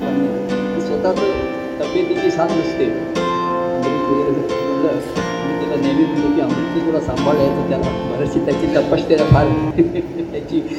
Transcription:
0.00 0.48 G3 medium
0.00 0.49 B3 medium
0.00 0.49 D4 medium
0.00 0.50 F4 medium
0.49 1.16 G3 medium
0.49 1.16 B3 medium
0.49 1.17 D4 medium
0.49 1.17 F4 medium
1.16 1.82 C4 medium
1.16 1.82 E4 medium
1.16 1.83 G4 medium
1.16 1.84 D5 medium
1.83 2.16 C4 medium
1.83 2.17 E4 medium
1.83 2.16 G4 medium
1.83 2.15 D5 medium
2.16 2.48 E4 soft
2.16 2.49 G4 medium
2.16 2.50 D5 medium
2.49 3.14 C4 medium
2.49 3.15 E4 medium
2.49 3.16 G4 medium
2.49 3.16 D5 medium
3.15 3.83 F3 medium
3.15 3.81 C4 medium
3.15 3.82 F4 medium
3.15 3.83 A4 medium
3.15 3.83 C5 loud
3.82 4.48 C4 medium
3.82 4.48 F4 medium
3.82 4.49 A4 medium
3.82 4.50 C5 medium
4.49 5.16 C4 medium
4.49 5.16 F4 medium
4.49 5.16 A4 medium
4.49 5.17 C5 medium
5.15 5.83 A#2 medium
5.15 5.82 F3 medium
5.15 5.82 A#3 medium
5.15 5.83 D4 medium
5.15 5.84 A#4 medium
5.83 6.16 F3 medium
5.83 6.17 A#3 medium
5.83 6.16 D4 medium
5.83 6.15 A#4 medium
6.16 6.49 A#3 soft
6.16 6.50 D4 medium
6.16 6.50 A#4 medium
6.49 7.16 F3 medium
6.49 7.17 A#3 medium
6.49 7.17 D4 medium
6.49 7.18 A#4 medium
7.16 7.84 F2 medium
7.16 7.84 C3 medium
7.16 7.82 F3 medium
7.16 7.83 A3 medium
7.16 7.83 C4 medium
7.16 7.84 A4 medium
7.83 8.49 F3 medium
7.83 8.50 A3 medium
7.83 8.51 C4 medium
7.83 8.51 A4 medium
8.50 9.17 F3 medium
8.50 9.18 A3 medium
8.50 9.18 C4 medium
8.50 9.18 A4 medium
9.18 9.71 D#3 medium
9.18 9.71 A#3 medium
9.18 9.71 D#4 medium
9.18 9.71 G4 medium

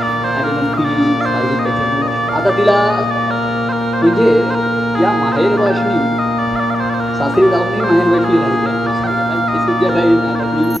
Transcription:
0.00 10.77 A#2 medium
0.00 10.77 A#3 medium
0.00 0.24 D5 loud
0.24 0.44 C5 medium
0.44 0.74 A#4 medium
0.74 0.85 D#5 medium
0.74 0.77 F5 medium
0.85 1.21 D5 loud
1.21 1.25 F5 loud
1.25 1.59 C5 loud
1.59 1.66 D#5 medium
1.66 2.02 D5 loud
2.02 2.08 D#5 medium
2.08 2.29 D5 medium
2.29 2.49 F5 medium
2.49 2.90 D5 loud
2.90 3.11 D#5 medium
3.11 3.31 D5 loud
3.31 3.69 A#4 loud
3.69 3.93 A#4 medium
3.69 3.73 C5 medium
3.93 4.02 C5 medium
4.02 4.06 D5 medium
4.06 4.14 C5 medium
4.14 4.51 A#4 medium
4.51 4.55 C5 medium
4.55 4.95 A#4 medium
4.95 5.32 G#4 medium
5.32 5.37 C5 medium
5.37 5.57 A#4 medium
5.57 5.66 D5 medium
5.66 5.77 G5 medium
5.66 5.70 A5 medium
5.77 6.19 F5 loud
6.19 6.39 D#5 medium
6.39 6.56 D5 medium
6.56 6.70 D5 medium
6.56 6.60 F5 medium
6.70 6.75 F5 medium
6.75 6.80 D5 medium
6.80 6.90 C5 medium
6.90 6.94 D5 medium
6.94 7.00 C5 medium
7.00 7.34 A#4 medium
7.34 7.42 D#5 medium
7.42 7.80 D5 medium
7.80 8.14 C5 medium
7.80 7.84 F5 medium
8.14 8.19 D5 medium
8.19 8.24 A#4 medium
8.24 8.66 G#4 medium
8.66 8.87 A#4 medium
8.87 9.04 D5 medium
9.04 9.48 F5 loud
9.04 9.07 G5 loud
9.48 9.68 D#5 medium
9.68 9.89 D5 medium
9.89 10.35 A#4 medium
10.35 10.40 D5 medium
10.40 10.77 A#4 medium
10.40 10.43 C5 medium

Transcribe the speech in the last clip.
आणि मग ती साहजिक त्याच्यामध्ये. आता तिला म्हणजे या माहेरवाशनी सासरी जाऊनही माहेरवाशनी राहिल्या. अशा ह्या केसेस ज्या काही झाल्या मी